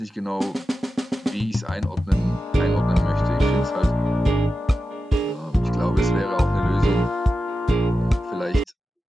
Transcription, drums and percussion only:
0.40 snare
0.55 snare
0.69 snare
0.83 snare
0.98 snare
1.12 snare
1.26 snare
1.40 mid tom
1.54 mid tom
1.69 floor tom
1.83 floor tom
1.97 floor tom
2.11 kick, crash
2.54 kick, closed hi-hat
2.96 kick, cross-stick
3.40 kick, cross-stick, open hi-hat
3.83 kick, hi-hat pedal
4.25 kick, closed hi-hat
4.69 kick, cross-stick
5.11 kick, open hi-hat
5.54 kick, hi-hat pedal
5.97 kick, closed hi-hat
6.39 kick, cross-stick
6.83 kick, open hi-hat
7.26 kick, hi-hat pedal
7.68 kick, closed hi-hat
8.11 kick, cross-stick
8.54 kick, open hi-hat

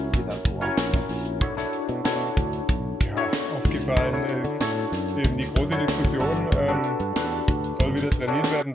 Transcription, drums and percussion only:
0.13 kick, closed hi-hat
0.30 snare
0.45 kick, closed hi-hat
0.61 closed hi-hat
0.77 snare, closed hi-hat
0.93 kick, closed hi-hat
1.09 open hi-hat
1.25 closed hi-hat
1.41 kick, closed hi-hat
1.57 snare, closed hi-hat
1.73 closed hi-hat
1.89 closed hi-hat
2.05 snare, closed hi-hat
2.21 closed hi-hat
2.37 kick, closed hi-hat
2.53 closed hi-hat
2.69 kick, closed hi-hat
3.01 kick, closed hi-hat
3.17 closed hi-hat
3.33 snare, closed hi-hat
3.49 closed hi-hat
3.65 kick, open hi-hat
3.81 closed hi-hat
3.97 kick, closed hi-hat
4.28 closed hi-hat
4.44 closed hi-hat
4.60 snare, closed hi-hat
4.93 snare, closed hi-hat
5.08 closed hi-hat
5.24 kick, closed hi-hat
5.41 snare
5.56 kick, closed hi-hat
5.72 closed hi-hat
5.88 snare, closed hi-hat
6.05 kick
6.20 open hi-hat
6.36 closed hi-hat
6.52 kick, closed hi-hat
6.69 closed hi-hat
6.84 closed hi-hat
6.99 closed hi-hat
7.16 snare, closed hi-hat
7.32 closed hi-hat
7.48 kick, closed hi-hat
7.64 closed hi-hat
7.80 kick, closed hi-hat
7.96 snare
8.12 kick, closed hi-hat
8.28 closed hi-hat
8.44 snare, closed hi-hat

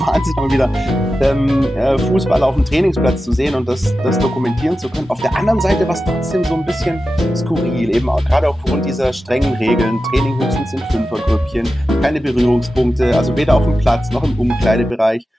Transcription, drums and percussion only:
0.12 brush sweep, kick, snare
0.49 kick, snare, hi-hat pedal
0.73 snare
0.86 brush sweep, kick, snare
1.23 kick, snare, hi-hat pedal
1.48 snare
1.60 brush sweep, kick, snare
1.97 kick, snare, hi-hat pedal
2.34 brush sweep, kick, snare
2.58 kick
2.71 kick, snare, hi-hat pedal
3.08 brush sweep, kick, snare
3.32 kick
3.45 kick, snare, hi-hat pedal
3.70 snare
3.83 brush sweep, kick, snare
4.20 kick, snare, hi-hat pedal
4.45 snare
4.57 brush sweep, kick, snare
4.70 snare
4.82 snare
4.94 kick, snare, hi-hat pedal
5.18 snare
5.31 brush sweep, kick, snare
5.69 kick, snare, hi-hat pedal
6.06 brush sweep, kick, snare
6.43 kick, snare, hi-hat pedal
6.68 snare
6.81 brush sweep, kick, snare
7.18 kick, snare, hi-hat pedal
7.55 brush sweep, kick, snare
7.93 kick, snare, hi-hat pedal
8.17 snare
8.30 brush sweep, kick, snare
8.66 kick, snare, hi-hat pedal
9.04 brush sweep, kick, snare
9.41 kick, snare, hi-hat pedal
9.79 brush sweep, kick, snare
10.15 kick, snare, hi-hat pedal
10.40 snare
10.53 brush sweep, kick, snare
10.77 snare
10.89 kick, snare, hi-hat pedal
11.15 snare
11.27 brush sweep, kick, snare
11.64 kick, snare, hi-hat pedal
11.89 snare
12.01 brush sweep, kick, snare
12.26 snare
12.38 kick, snare, hi-hat pedal
12.62 snare
12.75 brush sweep, kick, snare
13.12 kick, snare, hi-hat pedal
13.37 snare
13.49 brush sweep, kick, snare
13.86 kick, snare, hi-hat pedal
14.11 snare
14.23 brush sweep, kick, snare
14.60 kick, snare, hi-hat pedal

